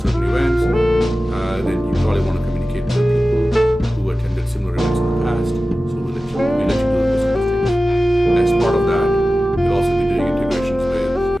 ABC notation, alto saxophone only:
X:1
M:4/4
L:1/8
Q:"Swing" 1/4=63
K:Bb
V:1 name="Alto saxophone"
F A z4 _A =A | z4 z D C G | F2 G2 F D C G |]